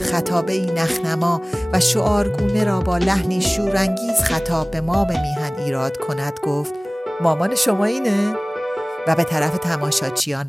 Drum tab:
HH |x--x--xx--xx--x-|x--x--xxx--x--x-|x--x--xx--xx--x-|----------------|
CP |--------x-------|------------x---|--------x-------|----------------|
SD |--------o-------|------------o---|--------o-------|o---------------|
BD |--------------o-|---o--o---o-----|o------o------o-|o---------------|

HH |----------------|----------------|
CP |----------------|----------------|
SD |----------------|----------------|
BD |----------------|----------------|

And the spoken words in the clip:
خطابه ای نخنما و شعارگونه را با لحنی شورانگیز خطاب به مام میهن ایراد کند گفت مامان شما اینه؟ و به طرف تماشاچیان